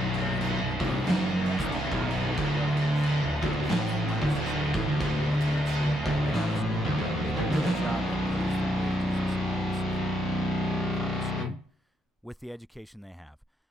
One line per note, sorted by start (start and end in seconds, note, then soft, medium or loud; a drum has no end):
0.00 0.56 B0 loud
0.00 0.60 B1 loud
0.14 crash medium
0.41 crash medium
0.60 0.79 B0 medium
0.60 0.80 B1 medium
0.80 1.05 C1 loud
0.80 1.06 C2 loud
0.80 kick loud
0.80 crash medium
1.06 1.55 F#1 medium
1.06 1.58 F#2 loud
1.06 snare loud
1.06 crash medium
1.46 crash medium
1.59 1.89 C1 medium
1.59 1.91 C2 loud
1.59 kick medium
1.72 crash medium
1.92 2.34 B0 medium
1.92 2.37 B1 loud
1.92 kick loud
2.11 crash medium
2.37 3.19 D1 medium
2.37 3.22 D2 loud
2.37 kick loud
2.37 crash medium
2.77 crash medium
3.03 crash medium
3.24 3.42 D1 medium
3.24 3.42 D2 medium
3.43 3.67 D1 loud
3.43 3.68 D2 loud
3.43 kick loud
3.43 crash medium
3.68 4.17 A1 loud
3.68 4.21 A2 loud
3.68 snare loud
3.68 crash medium
4.08 crash medium
4.21 4.34 D1 loud
4.21 4.34 D2 loud
4.21 kick medium
4.35 4.71 D1 loud
4.35 4.73 D2 loud
4.35 crash medium
4.74 4.86 A1 loud
4.74 4.86 A2 loud
4.74 kick loud
4.74 crash medium
4.87 4.99 D1 loud
4.87 4.99 D2 loud
5.01 5.82 D1 loud
5.01 5.84 D2 loud
5.01 kick loud
5.01 crash medium
5.41 crash medium
5.67 crash medium
5.86 6.04 D1 medium
5.86 6.05 D2 medium
6.06 6.30 D1 loud
6.06 6.32 D2 medium
6.06 kick loud
6.06 crash medium
6.31 6.80 A1 medium
6.31 6.84 A2 loud
6.31 snare medium
6.52 high tom medium
6.84 6.96 D1 loud
6.84 6.97 D2 loud
6.84 mid tom medium
6.97 7.34 D1 medium
6.97 7.36 D2 loud
6.97 mid tom loud
7.37 7.49 A1 loud
7.37 7.49 A2 loud
7.37 floor tom loud
7.50 7.62 D1 loud
7.50 7.61 D2 loud
7.50 snare medium
7.62 11.35 B0 medium
7.62 11.38 B1 loud
7.62 11.40 F#2 loud
7.62 snare loud
7.62 floor tom loud
7.66 11.43 B2 loud